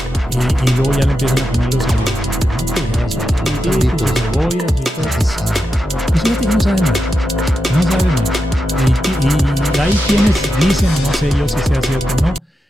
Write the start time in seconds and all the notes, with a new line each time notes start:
Already playing: E1 G3 E4 B4
0.06 cross-stick
0.15 kick, closed hi-hat
0.24 D#1
0.32 closed hi-hat, shaker
0.41 shaker
0.50 E1, kick, closed hi-hat, shaker
0.58 closed hi-hat
0.67 snare, closed hi-hat, shaker
0.76 shaker
0.85 E1, closed hi-hat
0.93 shaker
1.02 kick, closed hi-hat, shaker
1.11 cross-stick
1.19 closed hi-hat, shaker
1.28 closed hi-hat, shaker
1.37 snare, closed hi-hat, shaker
1.46 cross-stick
1.54 kick, closed hi-hat
1.72 E1, closed hi-hat, shaker
1.80 cross-stick, shaker
1.89 kick, closed hi-hat, zap, shaker
1.98 closed hi-hat
2.07 snare, closed hi-hat, shaker
2.15 shaker
2.24 E1, closed hi-hat
2.33 shaker
2.41 E1 A4, kick, closed hi-hat, shaker
2.50 cross-stick
2.59 closed hi-hat, shaker
2.68 shaker
2.76 snare, closed hi-hat, shaker
2.85 cross-stick
2.94 kick, closed hi-hat
3.11 closed hi-hat, shaker
3.20 shaker
3.29 E1, kick, closed hi-hat, shaker
3.38 closed hi-hat
3.46 snare, closed hi-hat, shaker
3.55 shaker
3.64 E1, closed hi-hat
3.72 shaker
3.81 kick, closed hi-hat, shaker
3.90 cross-stick
3.99 closed hi-hat, shaker
4.07 closed hi-hat, shaker
4.16 snare, closed hi-hat, shaker
4.25 cross-stick
4.33 kick, closed hi-hat
4.51 closed hi-hat, shaker
4.60 cross-stick, shaker
4.68 kick, closed hi-hat, shaker
4.77 closed hi-hat
4.86 snare, closed hi-hat, shaker
4.95 shaker
5.03 D2, closed hi-hat
5.12 shaker
5.21 A1 A3 C4 B4, kick, closed hi-hat, shaker
5.29 cross-stick
5.38 closed hi-hat, shaker
5.47 shaker
5.56 snare, closed hi-hat, shaker
5.64 cross-stick
5.73 kick, closed hi-hat
5.90 closed hi-hat, shaker
5.99 shaker
6.08 A1, kick, closed hi-hat, shaker
6.17 closed hi-hat
6.25 snare, closed hi-hat, shaker
6.34 shaker
6.43 A1, closed hi-hat
6.52 shaker
6.60 kick, closed hi-hat, shaker
6.69 cross-stick
6.78 closed hi-hat, shaker
6.86 closed hi-hat, shaker
6.95 snare, closed hi-hat, shaker
7.04 cross-stick
7.13 kick, closed hi-hat
7.30 A1, closed hi-hat, shaker
7.39 cross-stick, shaker
7.47 kick, closed hi-hat, shaker
7.56 closed hi-hat
7.65 snare, closed hi-hat, shaker
7.74 shaker
7.82 A1, closed hi-hat
7.91 zap, shaker
8.00 A1, kick, closed hi-hat, shaker
8.09 cross-stick
8.17 closed hi-hat, shaker
8.26 shaker
8.35 snare, closed hi-hat, shaker
8.43 cross-stick
8.52 kick, closed hi-hat
8.61 G#1
8.70 closed hi-hat, shaker
8.78 shaker
8.87 A1, kick, closed hi-hat, shaker
8.96 closed hi-hat
9.04 snare, closed hi-hat, shaker
9.13 shaker
9.22 A1, closed hi-hat
9.31 shaker
9.39 kick, closed hi-hat, noise sweep, shaker
9.48 cross-stick
9.57 closed hi-hat, shaker
9.66 closed hi-hat, shaker
9.74 snare, closed hi-hat, shaker
9.83 cross-stick
9.92 kick, closed hi-hat
10.09 G1, snare, closed hi-hat, shaker
10.18 snare, closed hi-hat, shaker
10.27 kick, closed hi-hat, shaker
10.35 snare, closed hi-hat
10.44 snare, closed hi-hat, shaker
10.53 shaker
10.61 G1, snare, closed hi-hat
10.70 snare, closed hi-hat, shaker
10.79 E1 G3 E4, kick, closed hi-hat, crash, shaker
10.88 cross-stick
10.96 closed hi-hat, shaker
11.05 shaker
11.14 snare, closed hi-hat, shaker
11.23 cross-stick
11.31 kick, closed hi-hat
11.40 D#1
11.49 closed hi-hat, shaker
11.57 shaker
11.66 E1, kick, closed hi-hat, shaker
11.75 closed hi-hat
11.83 snare, closed hi-hat, shaker
11.92 shaker
12.01 E1, closed hi-hat
12.10 shaker
12.18 kick, closed hi-hat, shaker
12.27 cross-stick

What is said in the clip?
y, y luego ya le empiezan a poner los ingredientes, ¿no? Que lleva su tomatito, su cebolla, su todo. ¿A qué sabe? Pues fíjate que no sabe mal. No sabe mal. Y, y hay quienes dicen, no sé yo si sea cierto o no,